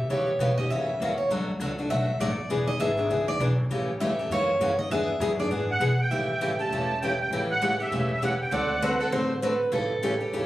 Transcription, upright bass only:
0.09 0.39 C#3 medium
0.39 0.69 B2 loud
0.70 0.99 F#2 medium
1.00 1.29 E2 medium
1.29 1.59 D2 medium
1.60 1.89 C#2 medium
1.90 2.19 B1 medium
2.20 2.36 A1 medium
2.37 muted upright bass stroke soft
2.50 2.79 E1 medium
2.81 3.09 G#1 medium
3.10 3.39 C#2 medium
3.40 3.69 B1 loud
3.70 3.99 A1 medium
4.01 4.29 E2 medium
4.30 4.59 F#2 medium
4.60 4.89 G2 medium
4.90 5.20 E2 medium
5.20 5.49 F#2 loud
5.50 5.80 G#2 medium
5.80 6.10 B2 medium
6.10 6.59 A1 medium
6.70 7.19 E1 medium
7.31 7.79 A1 medium
7.91 8.40 E1 medium
8.52 9.00 D2 medium
9.12 9.60 A1 medium
9.72 10.21 A1 medium
10.33 10.46 E2 medium

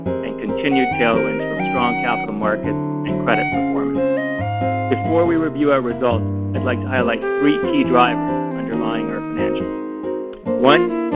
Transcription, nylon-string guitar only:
0.06 0.90 G#3 medium
0.06 0.45 C4 medium
0.06 0.45 G4 medium
0.06 0.46 A#4 medium
0.48 1.10 C4 medium
0.48 1.10 G4 medium
0.48 1.10 A#4 medium
0.91 1.76 D#3 medium
1.13 1.53 C4 medium
1.13 1.53 G4 medium
1.13 1.53 A#4 medium
1.56 2.40 F#3 medium
1.56 2.40 C#4 medium
1.77 2.62 D#3 medium
2.42 3.04 F#3 medium
2.42 3.05 C4 medium
2.42 3.05 E4 medium
2.64 3.49 D3 medium
3.07 3.36 F#3 medium
3.07 3.36 C4 medium
3.07 3.36 E4 medium
3.52 4.36 C#3 medium
3.52 3.80 G#3 medium
3.52 3.80 C4 medium
3.52 3.80 F4 medium
3.95 4.38 G#3 medium
3.95 4.38 C4 medium
3.95 4.39 F4 medium
4.38 5.23 G#2 medium
4.61 5.00 G#3 medium
4.61 5.00 C4 medium
4.61 5.00 F4 medium
5.04 5.87 G#3 medium
5.04 5.87 A#3 medium
5.04 5.87 E4 medium
5.25 6.10 C3 medium
5.90 6.52 A#3 medium
5.90 6.52 E4 medium
6.11 6.96 G2 medium
6.54 6.83 G#3 medium
6.54 6.83 A#3 medium
6.54 6.83 E4 medium
6.98 7.83 A3 medium
6.98 7.60 C4 medium
6.98 7.60 G4 soft
6.98 7.60 B4 medium
7.63 8.25 C4 medium
7.63 8.25 G4 medium
7.63 8.25 B4 medium
7.84 8.70 E3 medium
8.28 8.68 C4 medium
8.28 8.69 G4 medium
8.28 8.69 B4 medium
8.71 9.56 D#3 medium
8.71 9.15 A#3 medium
8.71 9.15 C#4 medium
8.71 9.15 F#4 medium
9.38 10.00 C4 medium
9.38 10.00 F#4 medium
9.38 10.00 A#4 medium
9.60 10.44 G#3 medium
10.03 10.31 C4 medium
10.03 10.31 F#4 medium
10.03 10.31 A#4 medium
10.45 11.15 A#3 medium
10.45 11.08 D4 medium
10.45 11.08 A4 medium
10.45 11.08 C5 medium
11.12 11.15 D4 medium

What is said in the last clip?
and continued tailwinds from strong capital markets and credit performance. Before we review our results, I'd like to highlight three key drivers underlying our financials. One,